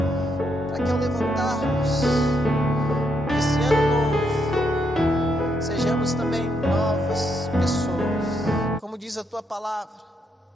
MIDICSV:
0, 0, Header, 1, 2, 480
1, 0, Start_track
1, 0, Tempo, 837989
1, 930, Time_signature, 2, 2, 24, 8
1, 3816, Tempo, 924499
1, 4931, End_track
2, 0, Start_track
2, 0, Title_t, "Grand piano"
2, 0, Program_c, 0, 0
2, 0, Note_on_c, 0, 30, 51
2, 0, Note_on_c, 0, 42, 53
2, 0, Note_on_c, 0, 61, 83
2, 88, Control_c, 0, 64, 127
2, 214, Note_off_c, 0, 30, 0
2, 215, Note_off_c, 0, 42, 0
2, 226, Note_on_c, 0, 66, 41
2, 226, Note_on_c, 0, 73, 51
2, 228, Note_on_c, 0, 69, 43
2, 439, Note_off_c, 0, 66, 0
2, 439, Note_off_c, 0, 73, 0
2, 440, Note_off_c, 0, 69, 0
2, 452, Note_on_c, 0, 59, 72
2, 456, Note_off_c, 0, 61, 0
2, 463, Note_on_c, 0, 42, 47
2, 465, Note_on_c, 0, 30, 49
2, 689, Note_off_c, 0, 42, 0
2, 690, Note_off_c, 0, 30, 0
2, 690, Note_off_c, 0, 59, 0
2, 690, Note_on_c, 0, 57, 74
2, 702, Note_on_c, 0, 66, 40
2, 702, Note_on_c, 0, 69, 44
2, 704, Note_on_c, 0, 73, 45
2, 910, Note_off_c, 0, 69, 0
2, 911, Note_off_c, 0, 66, 0
2, 912, Note_off_c, 0, 73, 0
2, 927, Note_off_c, 0, 57, 0
2, 930, Note_on_c, 0, 61, 95
2, 938, Note_on_c, 0, 38, 58
2, 940, Control_c, 0, 64, 0
2, 941, Note_on_c, 0, 26, 54
2, 1042, Control_c, 0, 64, 127
2, 1159, Note_on_c, 0, 59, 97
2, 1166, Note_off_c, 0, 38, 0
2, 1168, Note_off_c, 0, 26, 0
2, 1169, Note_off_c, 0, 61, 0
2, 1171, Note_on_c, 0, 69, 47
2, 1172, Note_on_c, 0, 73, 48
2, 1174, Note_on_c, 0, 66, 48
2, 1390, Note_off_c, 0, 69, 0
2, 1391, Note_off_c, 0, 73, 0
2, 1392, Note_off_c, 0, 66, 0
2, 1404, Note_on_c, 0, 57, 80
2, 1407, Note_off_c, 0, 59, 0
2, 1416, Note_on_c, 0, 26, 56
2, 1416, Note_on_c, 0, 38, 50
2, 1651, Note_off_c, 0, 26, 0
2, 1651, Note_off_c, 0, 38, 0
2, 1655, Note_on_c, 0, 66, 43
2, 1659, Note_on_c, 0, 69, 45
2, 1663, Note_on_c, 0, 73, 50
2, 1873, Note_on_c, 0, 38, 66
2, 1874, Note_off_c, 0, 66, 0
2, 1876, Note_off_c, 0, 69, 0
2, 1878, Note_off_c, 0, 73, 0
2, 1887, Note_on_c, 0, 62, 102
2, 1894, Note_off_c, 0, 57, 0
2, 1899, Note_on_c, 0, 26, 58
2, 1909, Control_c, 0, 64, 0
2, 2003, Control_c, 0, 64, 127
2, 2116, Note_off_c, 0, 38, 0
2, 2124, Note_on_c, 0, 69, 109
2, 2130, Note_off_c, 0, 26, 0
2, 2131, Note_off_c, 0, 62, 0
2, 2136, Note_on_c, 0, 66, 49
2, 2139, Note_on_c, 0, 71, 56
2, 2352, Note_off_c, 0, 66, 0
2, 2353, Note_off_c, 0, 71, 0
2, 2365, Note_on_c, 0, 68, 92
2, 2369, Note_off_c, 0, 69, 0
2, 2376, Note_on_c, 0, 26, 49
2, 2379, Note_on_c, 0, 38, 55
2, 2594, Note_on_c, 0, 66, 98
2, 2606, Note_off_c, 0, 26, 0
2, 2606, Note_on_c, 0, 69, 50
2, 2608, Note_off_c, 0, 38, 0
2, 2608, Note_off_c, 0, 68, 0
2, 2612, Note_on_c, 0, 71, 45
2, 2825, Note_off_c, 0, 69, 0
2, 2827, Note_off_c, 0, 71, 0
2, 2841, Note_on_c, 0, 64, 100
2, 2842, Note_off_c, 0, 66, 0
2, 2852, Note_on_c, 0, 28, 60
2, 2856, Note_on_c, 0, 40, 67
2, 2862, Control_c, 0, 64, 0
2, 2959, Control_c, 0, 64, 127
2, 3078, Note_off_c, 0, 64, 0
2, 3083, Note_off_c, 0, 28, 0
2, 3084, Note_off_c, 0, 40, 0
2, 3086, Note_on_c, 0, 64, 52
2, 3088, Note_on_c, 0, 68, 49
2, 3093, Note_on_c, 0, 71, 51
2, 3301, Note_off_c, 0, 64, 0
2, 3302, Note_off_c, 0, 68, 0
2, 3305, Note_off_c, 0, 71, 0
2, 3311, Note_on_c, 0, 59, 82
2, 3327, Note_on_c, 0, 28, 52
2, 3327, Note_on_c, 0, 40, 49
2, 3559, Note_off_c, 0, 28, 0
2, 3559, Note_off_c, 0, 40, 0
2, 3560, Note_on_c, 0, 64, 43
2, 3563, Note_on_c, 0, 71, 49
2, 3565, Note_on_c, 0, 68, 45
2, 3788, Note_off_c, 0, 64, 0
2, 3789, Note_off_c, 0, 71, 0
2, 3790, Note_off_c, 0, 68, 0
2, 3799, Note_on_c, 0, 61, 95
2, 3806, Note_off_c, 0, 59, 0
2, 3808, Note_on_c, 0, 42, 65
2, 3810, Note_on_c, 0, 30, 63
2, 3822, Control_c, 0, 64, 0
2, 3922, Control_c, 0, 64, 127
2, 4036, Note_off_c, 0, 42, 0
2, 4037, Note_off_c, 0, 30, 0
2, 4040, Note_on_c, 0, 69, 47
2, 4044, Note_on_c, 0, 78, 48
2, 4258, Note_off_c, 0, 69, 0
2, 4260, Note_off_c, 0, 78, 0
2, 4268, Note_on_c, 0, 59, 79
2, 4273, Note_on_c, 0, 42, 60
2, 4275, Note_off_c, 0, 61, 0
2, 4276, Note_on_c, 0, 30, 56
2, 4291, Control_c, 0, 64, 0
2, 4396, Control_c, 0, 64, 127
2, 4504, Note_on_c, 0, 56, 76
2, 4510, Note_off_c, 0, 42, 0
2, 4512, Note_off_c, 0, 30, 0
2, 4512, Note_on_c, 0, 69, 42
2, 4515, Note_off_c, 0, 59, 0
2, 4515, Note_on_c, 0, 75, 42
2, 4518, Note_on_c, 0, 71, 42
2, 4742, Note_off_c, 0, 69, 0
2, 4743, Note_off_c, 0, 75, 0
2, 4744, Note_on_c, 0, 40, 62
2, 4745, Note_off_c, 0, 71, 0
2, 4756, Note_on_c, 0, 57, 70
2, 4759, Note_off_c, 0, 56, 0
2, 4764, Note_on_c, 0, 28, 54
2, 4778, Control_c, 0, 64, 0
2, 4889, Control_c, 0, 64, 127
2, 4931, Note_off_c, 0, 28, 0
2, 4931, Note_off_c, 0, 40, 0
2, 4931, Note_off_c, 0, 57, 0
2, 4931, End_track
0, 0, End_of_file